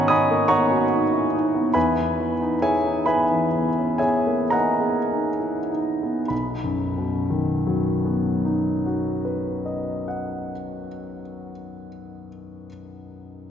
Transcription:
0.00 1.71 G#2 soft
0.00 1.78 D#3 soft
0.00 0.11 B3 soft
0.00 0.10 C#4 soft
0.00 0.93 D#4 soft
0.00 0.71 F#4 soft
0.00 0.50 C#5 medium
0.00 0.10 D#5 soft
0.00 0.49 F#5 medium
0.00 0.09 G#5 medium
0.00 0.49 A#5 medium
0.00 0.10 B5 medium
0.00 0.48 C#6 medium
0.00 0.08 D#6 medium
0.08 0.42 B3 soft
0.08 0.47 D#5 medium
0.08 0.46 G#5 medium
0.08 0.47 B5 medium
0.08 0.49 D#6 medium
0.31 0.50 A#3 soft
0.48 0.82 B3 soft
0.48 1.71 C#5 medium
0.48 1.70 F#5 medium
0.48 1.70 A#5 medium
0.48 1.74 C#6 medium
0.71 1.03 F#4 soft
0.93 1.25 D#4 soft
1.12 1.33 E4 soft
1.35 1.68 D#4 soft
1.54 1.76 B3 soft
1.74 6.27 E2 soft
1.74 2.59 B4 soft
1.74 2.59 E5 soft
1.74 2.59 G#5 medium
1.74 2.62 B5 medium
2.00 2.33 B3 soft
2.20 2.55 E3 soft
2.41 2.77 D#4 soft
2.62 3.05 G#4 soft
2.62 3.05 C#5 soft
2.62 3.05 E5 soft
2.62 3.06 G#5 medium
2.86 3.22 D#4 soft
3.06 3.45 B3 soft
3.06 3.98 B4 soft
3.06 3.98 E5 soft
3.06 3.97 G#5 soft
3.06 4.01 B5 medium
3.32 3.69 E3 soft
3.55 3.93 B3 soft
3.78 4.03 C#4 soft
3.98 4.42 B3 soft
3.98 4.49 G#4 soft
3.98 4.49 C#5 soft
3.98 4.48 E5 soft
3.98 4.52 G#5 medium
4.27 4.53 A#3 soft
4.50 4.97 B3 soft
4.50 6.26 A#4 soft
4.50 6.26 D#5 soft
4.50 6.26 F#5 soft
4.50 6.29 A#5 medium
4.80 5.27 G#4 soft
5.12 5.59 D#4 soft
5.39 5.71 E4 soft
5.72 6.20 D#4 soft
6.03 6.31 B3 soft
6.28 10.52 B1 soft
6.28 10.50 B5 soft
6.64 10.86 F#2 soft
6.98 11.20 B2 soft
7.30 11.52 D#3 soft
7.67 11.89 F#3 soft
8.05 12.27 B3 soft
8.45 12.66 D#4 soft
8.86 12.68 F#4 soft
9.25 12.68 B4 soft
9.66 12.67 D#5 soft
10.08 12.68 F#5 soft

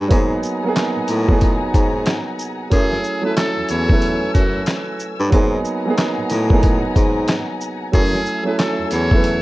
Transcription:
0.00 0.08 F#3 medium
0.00 0.13 A3 medium
0.00 0.13 C#4 medium
0.00 0.13 E4 medium
0.00 0.13 A4 medium
0.00 0.13 B4 medium
0.08 0.37 G#2 loud
0.08 0.52 F#3 loud
0.08 0.53 A#3 medium
0.08 0.54 B3 medium
0.08 0.54 D#4 medium
0.08 2.69 F#5 medium
0.08 2.69 G#5 medium
0.08 2.69 A#5 medium
0.08 kick loud
0.08 closed hi-hat medium
0.13 0.55 G#4 loud
0.43 shaker medium
0.64 1.16 F#3 medium
0.64 1.16 A#3 medium
0.64 1.17 B3 medium
0.64 1.18 D#4 medium
0.68 1.18 G#4 loud
0.76 snare loud
0.76 clap medium
0.76 closed hi-hat medium
0.96 1.01 A2 soft
1.08 1.61 A2 loud
1.08 closed hi-hat medium
1.08 shaker medium
1.28 2.35 F#3 medium
1.28 2.36 B3 medium
1.28 2.37 D#4 medium
1.28 2.35 A#4 medium
1.28 kick loud
1.32 2.37 G#4 loud
1.41 kick medium
1.41 closed hi-hat medium
1.74 2.16 G#2 medium
1.74 kick medium
1.74 closed hi-hat medium
1.74 shaker medium
2.06 snare loud
2.06 clap medium
2.06 closed hi-hat medium
2.39 shaker medium
2.70 2.98 F#2 loud
2.70 3.14 F#3 medium
2.70 3.14 A3 medium
2.70 5.30 A3 medium
2.70 3.15 C#4 medium
2.70 3.16 E4 medium
2.70 3.22 G#4 loud
2.70 5.30 G#5 medium
2.70 5.30 E6 medium
2.70 kick loud
2.70 closed hi-hat medium
2.75 3.16 G#4 medium
2.93 snare soft
3.04 shaker medium
3.21 3.75 F#3 medium
3.21 3.76 A3 medium
3.21 3.76 C#4 medium
3.21 3.77 E4 medium
3.21 3.36 B4 medium
3.26 3.77 A4 medium
3.37 3.66 A4 medium
3.37 snare loud
3.37 clap medium
3.37 closed hi-hat medium
3.57 3.62 E2 soft
3.69 4.22 E2 medium
3.69 4.31 C#5 loud
3.69 closed hi-hat medium
3.69 shaker medium
3.88 4.96 F#3 medium
3.88 4.96 A3 medium
3.88 4.97 C#4 medium
3.88 4.97 E4 medium
3.88 kick loud
3.93 4.98 B4 medium
4.02 closed hi-hat medium
4.34 4.61 F#2 medium
4.34 4.64 F#4 medium
4.34 kick medium
4.34 closed hi-hat medium
4.34 shaker medium
4.66 snare loud
4.66 clap medium
4.66 closed hi-hat medium
5.00 shaker medium
5.20 5.30 G2 loud
5.30 5.59 G#2 loud
5.30 5.74 F#3 loud
5.30 5.75 A#3 medium
5.30 5.75 B3 medium
5.30 5.76 D#4 medium
5.30 7.91 F#5 medium
5.30 7.91 G#5 medium
5.30 7.91 A#5 medium
5.30 kick loud
5.30 closed hi-hat medium
5.35 5.77 G#4 loud
5.65 shaker medium
5.85 6.37 F#3 medium
5.85 6.38 A#3 medium
5.85 6.39 B3 medium
5.85 6.39 D#4 medium
5.90 6.40 G#4 loud
5.98 snare loud
5.98 clap medium
5.98 closed hi-hat medium
6.18 6.23 A2 soft
6.30 6.83 A2 loud
6.30 snare soft
6.30 closed hi-hat medium
6.30 shaker medium
6.49 7.56 F#3 medium
6.49 7.57 B3 medium
6.49 7.58 D#4 medium
6.49 7.57 A#4 medium
6.49 kick loud
6.54 7.59 G#4 loud
6.63 kick medium
6.63 closed hi-hat medium
6.96 7.38 G#2 medium
6.96 kick medium
6.96 closed hi-hat medium
6.96 shaker medium
7.28 snare loud
7.28 clap medium
7.28 closed hi-hat medium
7.61 shaker medium
7.92 8.20 F#2 loud
7.92 8.36 F#3 medium
7.92 8.36 A3 medium
7.92 9.41 A3 medium
7.92 8.37 C#4 medium
7.92 8.37 E4 medium
7.92 8.43 G#4 loud
7.92 9.41 G#5 medium
7.92 9.41 E6 medium
7.92 kick loud
7.92 closed hi-hat medium
7.96 8.38 G#4 medium
8.15 snare soft
8.26 shaker medium
8.43 8.97 F#3 medium
8.43 8.97 A3 medium
8.43 8.98 C#4 medium
8.43 8.99 E4 medium
8.43 8.58 B4 medium
8.48 8.99 A4 medium
8.58 8.88 A4 medium
8.58 snare loud
8.58 clap medium
8.58 closed hi-hat medium
8.79 8.84 E2 soft
8.91 9.41 E2 medium
8.91 9.41 C#5 loud
8.91 closed hi-hat medium
8.91 shaker medium
9.11 9.41 F#3 medium
9.11 9.41 A3 medium
9.11 9.41 C#4 medium
9.11 9.41 E4 medium
9.11 kick loud
9.15 9.41 B4 medium
9.24 closed hi-hat medium

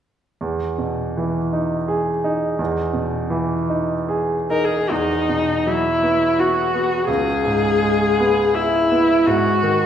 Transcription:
0.41 2.55 E2 soft
0.78 1.38 B2 soft
1.17 1.75 E3 soft
1.53 2.11 D#4 soft
1.88 2.45 G#4 soft
2.24 2.80 D#4 soft
2.59 4.86 E2 soft
2.93 3.53 B2 soft
3.30 3.92 E3 soft
3.69 4.33 D#4 soft
4.09 4.75 G#4 soft
4.50 4.91 D#4 soft
4.50 4.66 A#4 soft
4.65 4.92 G#4 soft
4.91 7.04 E2 soft
4.91 5.68 D#4 medium
5.29 5.89 B2 soft
5.67 6.25 F#3 soft
5.67 6.41 E4 medium
6.03 6.59 B3 soft
6.39 7.08 F#4 medium
6.39 6.95 F#4 soft
6.74 7.09 B3 soft
7.08 9.22 C#2 soft
7.08 8.56 G#4 medium
7.45 8.04 G#2 soft
7.82 8.41 G#3 soft
8.20 8.77 B3 soft
8.55 9.27 E4 medium
8.55 9.12 E4 soft
8.91 9.26 B3 soft
9.26 9.85 G#2 soft
9.26 9.85 F#4 medium
9.63 9.85 D#3 soft

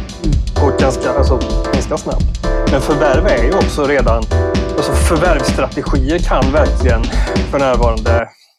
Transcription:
0.09 open hi-hat loud
0.24 0.52 E1 medium
0.24 closed hi-hat medium
0.33 kick loud
0.33 closed hi-hat medium
0.47 closed hi-hat medium
0.56 0.67 E2 medium
0.56 1.01 E4 medium
0.56 1.01 F#4 medium
0.56 1.01 G4 medium
0.56 1.01 B4 medium
0.56 1.01 D5 loud
0.56 open hi-hat loud
0.79 kick loud
0.79 snare loud
0.94 closed hi-hat medium
1.03 1.61 E4 medium
1.03 1.61 F4 medium
1.03 1.61 A4 medium
1.03 1.61 C5 medium
1.03 1.61 D5 medium
1.03 open hi-hat loud
1.18 1.46 D2 medium
1.26 kick loud
1.26 closed hi-hat medium
1.41 snare medium
1.41 closed hi-hat soft
1.50 1.61 F1 medium
1.50 open hi-hat loud
1.64 1.75 E4 medium
1.64 1.75 F4 medium
1.64 1.75 A4 medium
1.64 1.75 C5 medium
1.64 1.75 D5 medium
1.64 closed hi-hat medium
1.73 kick loud
1.73 snare loud
1.97 open hi-hat loud
2.11 2.18 D1 medium
2.11 closed hi-hat medium
2.20 2.31 D1 medium
2.20 kick loud
2.20 closed hi-hat medium
2.35 closed hi-hat medium
2.43 3.10 D1 medium
2.43 2.88 E4 medium
2.43 2.88 F4 medium
2.43 2.88 A4 medium
2.43 2.88 C5 medium
2.43 2.88 D5 loud
2.43 open hi-hat loud
2.67 kick loud
2.67 snare loud
2.82 closed hi-hat soft
2.90 3.49 E4 medium
2.90 3.49 F#4 medium
2.90 3.49 G4 medium
2.90 3.49 B4 medium
2.90 3.49 D5 medium
2.90 open hi-hat loud
3.05 open hi-hat medium
3.14 3.33 E1 loud
3.14 kick loud
3.14 closed hi-hat medium
3.29 snare medium
3.29 closed hi-hat soft
3.37 3.48 G1 medium
3.37 open hi-hat loud
3.52 3.63 E4 medium
3.52 3.63 F#4 medium
3.52 3.62 G4 medium
3.52 3.63 B4 medium
3.52 3.62 D5 medium
3.52 closed hi-hat medium
3.61 kick loud
3.61 snare loud
3.84 open hi-hat loud
3.99 4.27 E1 medium
3.99 closed hi-hat medium
4.08 kick loud
4.08 closed hi-hat medium
4.22 closed hi-hat medium
4.31 4.42 E2 medium
4.31 4.76 E4 medium
4.31 4.76 F#4 medium
4.31 4.76 G4 medium
4.31 4.76 B4 medium
4.31 4.76 D5 loud
4.31 open hi-hat loud
4.54 kick loud
4.54 snare loud
4.69 closed hi-hat soft
4.78 5.36 E4 medium
4.78 5.36 F4 medium
4.78 5.36 A4 medium
4.78 5.36 C5 medium
4.78 5.36 D5 medium
4.78 open hi-hat loud
4.93 5.21 D2 medium
5.01 kick loud
5.01 closed hi-hat medium
5.16 snare medium
5.16 closed hi-hat soft
5.25 5.36 F1 medium
5.25 open hi-hat loud
5.39 5.50 E4 medium
5.39 5.50 F4 medium
5.39 5.50 A4 medium
5.39 5.50 C5 medium
5.39 5.50 D5 medium
5.39 closed hi-hat medium
5.48 kick loud
5.48 snare loud
5.72 open hi-hat loud
5.86 5.93 D1 medium
5.86 closed hi-hat medium
5.95 6.06 D1 medium
5.95 kick loud
5.95 closed hi-hat medium
6.10 closed hi-hat medium
6.18 6.56 D1 medium
6.18 open hi-hat loud
6.42 kick loud
6.42 snare loud
6.57 6.63 D2 medium
6.57 6.67 E4 medium
6.57 6.67 F4 medium
6.57 6.67 A4 medium
6.57 6.67 C5 medium
6.57 6.67 D5 loud
6.57 closed hi-hat medium
6.65 6.76 A1 medium
6.65 snare soft
6.65 open hi-hat loud
6.80 6.87 D2 loud
6.80 open hi-hat medium
6.89 7.08 E1 loud
6.89 kick loud
6.89 closed hi-hat medium
7.04 snare medium
7.04 closed hi-hat soft
7.12 7.23 G1 medium
7.12 open hi-hat loud
7.27 7.37 E4 medium
7.27 7.37 F#4 medium
7.27 7.37 G4 medium
7.27 7.37 B4 medium
7.27 7.37 D5 medium
7.27 closed hi-hat medium
7.36 kick loud
7.36 snare loud
7.59 open hi-hat loud
7.74 8.02 E1 medium
7.74 closed hi-hat medium
7.83 kick loud
7.83 closed hi-hat medium
7.97 closed hi-hat medium
8.06 8.17 E2 medium
8.06 8.19 E4 medium
8.06 8.19 F#4 medium
8.06 8.19 G4 medium
8.06 8.19 B4 medium
8.06 8.19 D5 loud
8.06 open hi-hat loud

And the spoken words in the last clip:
Mm. På ett ganska, alltså, ganska snabbt. Men förvärv är ju också redan... Alltså förvärvsstrategier kan verkligen för närvarande